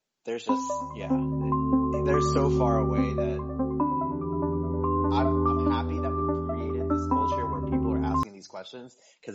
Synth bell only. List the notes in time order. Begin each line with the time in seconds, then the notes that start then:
0.49 B5
1.52 C6
2.14 D6
3.80 B5
4.84 C6
5.46 D6
6.90 E6
7.11 B5
8.14 C6